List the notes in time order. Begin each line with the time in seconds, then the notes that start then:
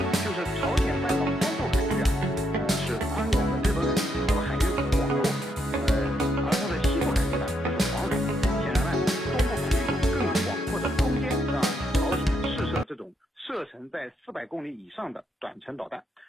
Already playing: F#3 C#4 E4 F#4 A4
0.00 A3 B3 C#4 F#4
0.13 F#2 A3, snare, closed hi-hat, tambourine
0.31 muted clean electric guitar stroke
0.45 G#1, open hi-hat
0.63 G1 C#4
0.77 F#1 C#4 E4 F#4 A4, kick, closed hi-hat
0.95 muted clean electric guitar stroke
1.09 F#1 B3 C#4 E4 F#4 A4, closed hi-hat
1.27 C#4
1.41 A3, snare, closed hi-hat, tambourine
1.59 E1, muted clean electric guitar stroke
1.73 C#4 E4 F#4 G#4, kick, closed hi-hat
1.80 A4
1.91 F#1 G#3, closed hi-hat
2.05 F#1, kick, closed hi-hat
2.23 F#3
2.37 G#1, muted clean electric guitar stroke, closed hi-hat
2.55 A3
2.69 F#1 E5, muted clean electric guitar stroke, snare, closed hi-hat, tambourine
2.87 closed hi-hat
3.01 D2 A3 A5, open hi-hat
3.18 A3
3.33 C#2 C#3 G#3 B3 C#4 E4 G#4 B4 D#5, kick, closed hi-hat
3.64 C#2 F#3, kick, closed hi-hat
3.82 B3 C#4 D#4 F#4 G#4 B4, muted clean electric guitar stroke
3.89 E4
3.97 snare, closed hi-hat, tambourine
4.14 B1 C#4 E4 G#4
4.28 G#3 E4 G#4 B4, kick, closed hi-hat
4.46 C#2
4.60 C#4 E4 G#4, kick, closed hi-hat
4.78 C#2 B3 C#4 D#4 F#4
4.92 C#3 C#4 E4 G#4 B4, muted clean electric guitar stroke, kick, closed hi-hat
5.10 B3 C#4 E4 G#4
5.24 C#3 G#3, snare, closed hi-hat, tambourine
5.42 muted clean electric guitar stroke, closed hi-hat
5.56 C#2, open hi-hat
5.74 D2 C#4
5.88 C#2 C#4 E4 G#4 C#5, kick, closed hi-hat
6.06 muted clean electric guitar stroke
6.20 C#2 B3 C#4 E4 G#4 B4, closed hi-hat
6.37 C#4
6.52 B3, snare, closed hi-hat, tambourine
6.70 B1, muted clean electric guitar stroke
6.83 C#4 E4 G#4 C#5, kick, closed hi-hat
7.01 C#2 B3, closed hi-hat
7.16 C#2, kick, closed hi-hat
7.33 C#4
7.48 E2, muted clean electric guitar stroke, closed hi-hat
7.65 B3
7.80 B1, muted clean electric guitar stroke, snare, closed hi-hat, tambourine
7.97 closed hi-hat
8.11 G1 G#3, open hi-hat
8.29 G#3
8.43 F#1 F#3 G#3 A3 C#4 E4 F#4 G#4 G#5, kick, closed hi-hat
8.51 A4
8.75 F#1 F#3, kick, closed hi-hat
8.92 A3 C#4 E4 F#4 G#4, muted clean electric guitar stroke
9.07 snare, closed hi-hat, tambourine
9.25 E1 C#4 E4 G#4
9.39 A3 E4 F#4 A4, kick, closed hi-hat
9.57 F#1, closed hi-hat
9.71 C#4 E4 G#4, kick, closed hi-hat
9.89 F#1 A3 C#4 F#4
10.02 F#2 C#4 E4 F#4 A4, muted clean electric guitar stroke, kick, closed hi-hat
10.21 B3 C#4 E4 G#4
10.35 F#2 A3, snare, closed hi-hat, tambourine
10.53 muted clean electric guitar stroke
10.67 A1, open hi-hat
10.84 D2 C#4
10.98 C#2 C#3 C#4 D#4 E4 G#4 D#5, kick, closed hi-hat
11.16 muted clean electric guitar stroke
11.30 C#2 B3 C#4 D#4 E4 G#4, closed hi-hat
11.48 C#4
11.63 B3, snare, closed hi-hat, tambourine
11.80 B1, muted clean electric guitar stroke
11.94 C#4 D#4 E4 B4, kick, closed hi-hat
12.12 C#2 B3, closed hi-hat
12.27 C#2, kick, high tom
12.44 C#4, high tom
12.58 D#2, muted clean electric guitar stroke, mid tom
12.76 B3, mid tom